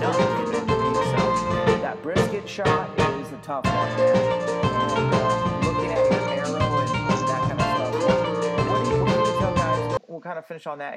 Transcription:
Already playing: A#1 A#2 D4 A4
0.03 F3 C5, closed hi-hat
0.13 maracas
0.19 A#1 A3 A#4, snare, closed hi-hat
0.30 maracas
0.35 F2, muted clean electric guitar stroke, closed hi-hat
0.46 maracas
0.52 D3 A4 A#4, closed hi-hat, maracas
0.68 A#1 A#2 C3 A4 C5, muted clean electric guitar stroke, kick, closed hi-hat, maracas
0.79 maracas
0.84 C4, closed hi-hat
0.93 D#3 D4 C5, maracas
1.01 C2 F3 A#4 D5, closed hi-hat
1.17 A#1 F3 A3 C5, snare, closed hi-hat, maracas
1.33 A#2, closed hi-hat, maracas
1.50 A#1 F3 A4 D5, kick, closed hi-hat
1.66 A#1 F3 A3 A#3 A4 A#4 D5, kick, snare, maracas
2.15 A#1 F3 A3 A#3 A4 A#4 D5, kick, snare, maracas
2.65 A#1 D#3 G3 A#3 A#4 D5 D#5, kick, snare, maracas
2.98 A#1 D#3 G3 A#3 A#4 D5 D#5, kick, snare, maracas
3.64 A#1 A#2 A3 D4 C5 F5, kick, crash, maracas
3.81 F3 A4 D5, closed hi-hat
3.90 maracas
3.97 F3 D4 C5, closed hi-hat
4.07 maracas
4.14 A#1 F3 A#4, snare, closed hi-hat
4.23 maracas
4.30 A4 D5, closed hi-hat
4.40 maracas
4.46 D3 A#4, muted clean electric guitar stroke, closed hi-hat, maracas
4.63 A#1 A#2 C3 A3 D4 A4 C5, muted clean electric guitar stroke, kick, closed hi-hat, maracas
4.73 maracas
4.80 D4, closed hi-hat
4.89 maracas
4.96 C2 C3 D4 A4 A#4, closed hi-hat
5.12 A#1 F3 C5, snare, closed hi-hat, maracas
5.29 A4, closed hi-hat, maracas
5.38 maracas
5.45 A#1 F3 D5, kick, closed hi-hat
5.54 D4
5.62 A#1 A#2 D4 C5, kick, closed hi-hat, maracas
5.78 D3 A4 A#4, closed hi-hat
5.88 maracas
5.95 D#3 D4 C5, closed hi-hat
6.04 maracas
6.11 A#1 F3 A#4 D5, snare, closed hi-hat
6.20 maracas
6.28 D5, muted clean electric guitar stroke, closed hi-hat
6.37 maracas
6.44 C4, closed hi-hat, maracas
6.53 D4
6.60 A#1 A#2 D#3 A#3 D4 G4 C5, kick, closed hi-hat, maracas
6.71 maracas
6.77 G4, closed hi-hat
6.87 maracas
6.93 A#1 D4 A#4, closed hi-hat
7.09 A#1 D#3 C5, snare, closed hi-hat, maracas
7.26 G4, closed hi-hat, maracas
7.35 maracas
7.42 A#1 D4, kick, closed hi-hat
7.59 A#1 A#2 A3 D4 C5 F5, kick, closed hi-hat, maracas
7.75 F3 A4 D5, closed hi-hat
7.85 maracas
7.92 F3 D4 C5, closed hi-hat
8.00 maracas
8.08 A#1 F3 A#4, snare, closed hi-hat
8.17 maracas
8.24 A4 D5, closed hi-hat
8.34 maracas
8.41 D3 D4 A#4, closed hi-hat, maracas
8.58 A#1 A#2 C3 D4 A4 C5, kick, closed hi-hat, maracas
8.68 maracas
8.75 D4, closed hi-hat
8.84 maracas
8.91 C2 C3 D4 A4, muted clean electric guitar stroke, closed hi-hat
9.07 A#1 F3 C5, snare, closed hi-hat, maracas
9.24 A4, closed hi-hat, maracas
9.40 A#1 F3 D4 D5, kick, closed hi-hat
9.56 A#1 A#2 D4 C5, kick, closed hi-hat, maracas
9.73 D3 A4 A#4, closed hi-hat, maracas
9.89 D#3 D4 C5, closed hi-hat

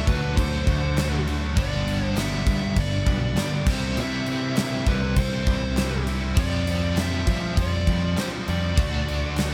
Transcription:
Already playing: D3 A3 D4 F#4
0.06 D2 D3 F#3 A3 D4 F#4 B4, kick, crash
0.21 muted distorted electric guitar stroke
0.37 D2 D3 F#3 A3 D4 C5, kick, crash
0.65 D2 D3 F#3 A3 D4 F#4, kick, crash
0.81 muted distorted electric guitar stroke
0.96 D3 F#3 A3 D4 F#4, snare, clap, crash
1.25 D3 F#3 A3 D4 F#4, crash
1.40 A3 D4 F#4
1.55 G1 G2 D3 G3 B3 D4 G4 D5, kick, crash
1.86 G2 D3 G3 B3 D4, crash
2.01 G3 B3 D4 G4
2.06 C5
2.15 G2 D3 G3 B3 D4 G4, snare, clap, crash
2.19 E5
2.45 G2 D3 G3 B3 D4 G4, kick, crash
2.61 muted distorted electric guitar stroke
2.76 G1 G2 D3 G3 B3 D4 D5, kick, crash
3.05 B1 G2 D3 G3 B3 D4 G4, kick, crash
3.21 muted distorted electric guitar stroke
3.36 G2 D3 G3 B3 D4 G4, snare, clap, crash
3.66 C2 C3 E3 G3 C4 E4 G4 C5, kick, snare, crash
3.81 G3 C4 G4
3.96 C3 E3 G3 C4 E4 G4, crash
4.00 E5
4.26 C3 G3 C4 E4, crash
4.42 G3 C4 G4
4.56 C3 E3 G3 C4 E4 G4, snare, clap, crash
4.86 C2 C3 E3 G3 C4 E4 G4 B4, kick, crash
5.02 muted distorted electric guitar stroke
5.16 C2 C3 G3 C4 E4 C5, kick, crash
5.47 C2 C3 E3 G3 C4 E4 G4, kick, crash
5.62 muted distorted electric guitar stroke
5.76 C3 E3 G3 C4 E4 G4, snare, clap, crash
6.05 C3 E3 G3 C4 E4 G4, crash
6.21 G3 C4 G4
6.36 F2 F3 G3 C4 F4 G4 D5, kick, crash
6.66 F3 G3 C4 F4, crash
6.81 G3 C4 G4
6.96 F3 G3 C4 F4 G4 E5, snare, clap, crash
7.27 F3 G3 C4 F4 G4, kick, crash
7.42 muted distorted electric guitar stroke
7.57 F2 F3 G3 C4 F4 D5, kick, crash
7.87 F2 F3 G3 C4 F4 G4, kick, crash
8.02 muted distorted electric guitar stroke
8.17 F3 G3 C4 F4 G4 C5, snare, clap, crash
8.47 F2 F3 G3 C4 F4 G4 D5, crash
8.61 G3 C4 G4
8.77 D2 D3 A3 D4 F#4, kick, crash
9.07 D3 A3 D4 F#4, crash
9.22 A3 D4 F#4
9.37 D3 A3 D4 F#4, snare, clap, crash

